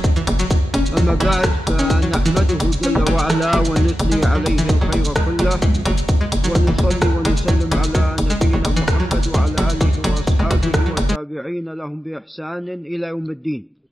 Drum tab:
HH |--oo--o---o---o-|--oo--o---o---oo|--oo--o---o---o-|--oo--o---o---o-|
SH |xx-xx--xx--xx--x|xx-xxx-xx--xxx-x|xx-xx--xx--xx--x|xx-xx--xx--xx--x|
SD |------------r---|------------r---|------------r---|------------r---|
BD |o---o---o---o---|o---o-----------|o---o---o---o---|o---o---o-o-o---|

HH |--oo--o---o---o-|--oo--o---o---o-|
SH |xx-xx--xx--xx--x|xx-xxx-xx--xx--x|
SD |------------r---|------------r---|
BD |o---o---o---o---|o---o---o-o-o---|